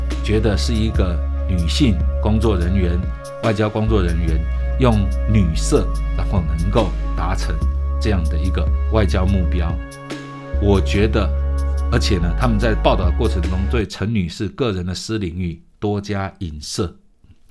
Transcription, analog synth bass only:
Already playing: B1
0.53 C#2
0.95 C#2
3.87 B1
5.53 G#1
6.37 B1
6.59 G#1
7.62 C#2
10.53 C#2
12.20 G#1
13.03 C#2

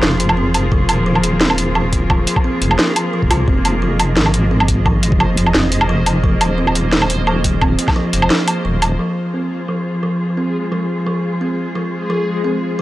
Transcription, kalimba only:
0.03 F3
0.37 C4
0.72 F3
1.06 F3
1.41 C4
1.75 F3
2.10 F3
2.44 C4
2.79 F3
3.13 F3
3.31 F4
3.48 C4
3.82 F3
4.17 F3
4.51 C4
4.86 F3
5.20 F3
5.55 C4
5.89 F3
6.24 F3
6.58 C4
6.92 F3
7.27 F3
7.61 C4
7.96 F3
8.30 F3
8.65 F3
8.99 F3
9.34 C4
9.68 F3
10.03 F3
10.37 C4
10.72 F3
11.07 F3
11.41 C4
11.75 F3
12.10 F3
12.44 C4

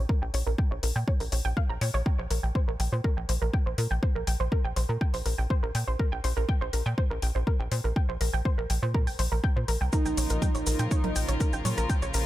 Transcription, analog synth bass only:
0.22 A#1
0.34 A#1
0.47 A#1
0.71 A#1
0.83 A#1
0.96 A#2
1.20 A#1
1.32 A#1
1.45 A#1
1.70 A#1
1.81 A#2
1.94 A#1
2.19 A#1
2.31 A#1
2.43 A#1
2.68 A#1
2.80 A#1
2.92 A#2
3.17 A#1
3.29 A#1
3.42 A#1
3.66 A#1
3.78 A#2
3.91 A#1
4.15 A#1
4.27 A#1
4.40 A#1
4.65 A#1
4.77 A#1
4.89 A#2
5.14 A#1
5.26 A#1
5.38 A#1
5.63 A#1
5.75 A#2
5.88 A#1
6.12 A#1
6.24 A#1
6.37 A#1
6.61 A#1
6.73 A#1
6.86 A#2
7.11 A#1
7.22 A#1
7.35 A#1
7.60 A#1
7.72 A#2
7.84 A#1
8.09 A#1
8.21 A#1
8.34 A#1
8.58 A#1
8.70 A#1
8.83 A#2
9.07 A#1
9.19 A#1
9.32 A#1
9.56 A#2
9.68 A#1
9.81 C2
10.06 A#1
10.17 A#1
10.30 A#1
10.55 A#1
10.67 A#1
10.79 A#2
11.04 A#1
11.16 A#1
11.29 A#1
11.53 A#1
11.65 A#2
11.78 A#1
12.02 A#1
12.14 A#1

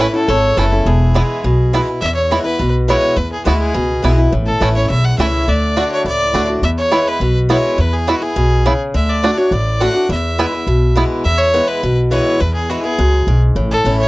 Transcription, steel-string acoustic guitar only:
Already playing: A2
0.00 E3 A3 C#4 E4
0.14 C#4 E4
0.28 E2
0.57 E3 A3 C#4 E4
0.72 C#4 E4
0.86 E2
1.14 E3 G#3 B3 E4
1.44 B2
1.73 E3 G#3 B3 E4
1.88 B3 E4
2.02 E2
2.31 E3 G#3 B3 E4
2.45 B3 E4
2.59 B2
2.88 E3 G#3 B3 E4
3.16 E2
3.45 E3 G#3 B3 E4
3.74 B2
4.02 E3 G#3 B3 E4
4.18 B3 E4
4.32 A2
4.60 E3 A3 C#4 E4
4.75 C#4 E4
4.90 E2
5.18 E3 A3 C#4 E4
5.48 D3
5.76 D3 A3 D4 F#4
6.06 A2
6.34 D3 A3 D4 F#4
6.48 D4 F#4
6.63 E2
6.91 E3 G#3 B3 E4
7.21 B2
7.49 E3 G#3 B3 E4
7.78 E2
8.07 E3 G#3 B3 E4
8.22 B3 E4
8.36 B2
8.66 C#3
8.94 D3
9.23 D3 A3 D4 F#4
9.37 D4 F#4
9.52 A2
9.80 D3 A3 D4 F#4
9.95 D4 F#4
10.09 E2
10.38 E3 G#3 B3 E4
10.53 B3 E4
10.67 B2
10.95 E3 G#3 B3 E4
11.25 E2
11.54 E3 G#3 B3 E4
11.83 B2
12.11 E3 G#3 B3 E4
12.40 E2
12.70 E3 G#3 B3 E4
12.84 B3 E4
12.99 F#2
13.28 G#2
13.56 A2
13.85 E3 A3 C#4 E4

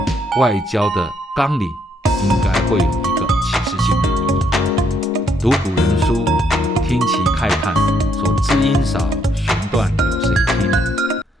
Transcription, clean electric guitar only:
2.05 D#4
2.30 C#4
2.43 muted clean electric guitar stroke
2.80 F4
3.05 muted clean electric guitar stroke
3.17 D#4
3.29 C#4
3.67 C#4
3.79 muted clean electric guitar stroke
3.91 C4
4.04 D#4
4.29 C#4
4.41 muted clean electric guitar stroke
4.78 F4
5.03 muted clean electric guitar stroke
5.16 D#4
5.28 C#4
5.78 A#3
6.02 D#4
6.27 C#4
6.39 muted clean electric guitar stroke
6.76 F4
7.01 muted clean electric guitar stroke
7.14 D#4
7.26 C#4
7.63 D#4
7.76 muted clean electric guitar stroke
7.88 C#4
8.00 D#4
8.25 C#4
8.38 muted clean electric guitar stroke
8.75 F4
9.00 muted clean electric guitar stroke
9.12 D#4
9.24 C#4
9.74 A#3
9.99 D#4
10.24 C#4
10.36 muted clean electric guitar stroke
10.73 F4
10.98 muted clean electric guitar stroke
11.10 D#4

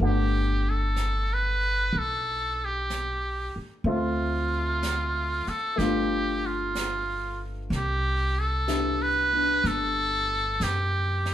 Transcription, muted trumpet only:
0.05 G4
0.70 A4
1.33 B4
1.98 A4
2.65 G4
3.90 F4
5.49 A4
5.78 G4
6.46 F4
7.76 G4
8.39 A4
9.02 B4
9.67 A4
10.63 G4

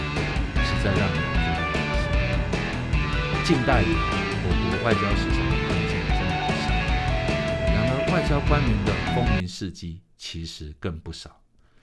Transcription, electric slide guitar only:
0.59 C#5
0.99 B4
1.18 C#5
1.37 F#5
1.58 D5
3.15 B4
3.35 G4
3.55 E4
3.95 G4
4.73 B4
4.93 G4
5.12 E4
5.51 A4
6.11 F#5
6.20 C#5
6.31 F#5
6.42 F#5
6.50 C#5
6.61 F#5
6.71 F#5
6.80 C#5
6.89 F#5
7.10 E5
9.07 F#5
9.28 C#5

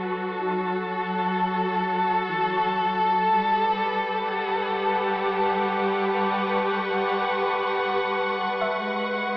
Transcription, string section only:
Already playing: F#3 F#4 A4
3.35 G3
3.52 G4
3.63 B4
4.21 F#5
8.81 G#3
9.32 G#4

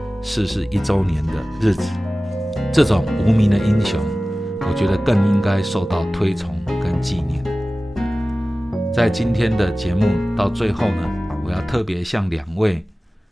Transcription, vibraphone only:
Already playing: B4
2.04 D#5
2.31 C5
2.56 B4
2.83 A#4
3.08 C#4
3.34 F4
3.58 G#4
3.85 A#4
4.62 C#5
4.89 C5
5.14 A#4
8.73 C#5
9.00 C5
9.24 A4

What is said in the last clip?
逝世一周年的日子。这种无名的英雄，我觉得更应该受到推崇跟纪念。在今天的节目到最后呢，我要特别向两位